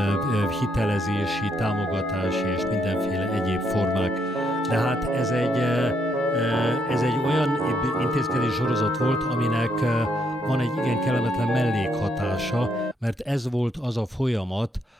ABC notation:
X:1
M:3/4
L:1/8
Q:1/4=84
K:Alyd
V:1 name="Flute"
c' a g2 f e | c d e f e z | a f e2 d c | a3 c' d'2 |
e' d' c' ^b g z | a2 =g ^e =e d |]
V:2 name="Oboe"
G G G G G G | A A A A A A | A A A A A A | A A A A A A |
^B B B B B B | c c c c ^B B |]
V:3 name="Clarinet"
C C C C C C | C C C C C C | C C C C C C | D D D D D D |
D D D D D D | C C D D D D |]
V:4 name="French horn" clef=bass
E, E, E, E, E, E, | F, F, F, F, F, F, | E, E, E, E, E, E, | D, D, D, D, D, D, |
D, D, D, D, D, D, | F, F, D, D, F, F, |]
V:5 name="Bassoon" clef=bass
E,, E,, E,, E,, E,, E,, | A,, A,, A,, A,, A,, A,, | C, C, C, C, C, C, | F,, F,, F,, F,, F,, F,, |
G,, G,, G,, G,, G,, G,, | A,, A,, ^A,, A,, G,, G,, |]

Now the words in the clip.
hitelezési, támogatási és mindenféle egyéb formák. De hát ez egy, ez egy olyan intézkedés sorozat volt, aminek van egy igen kellemetlen mellékhatása, mert ez volt az a folyamat,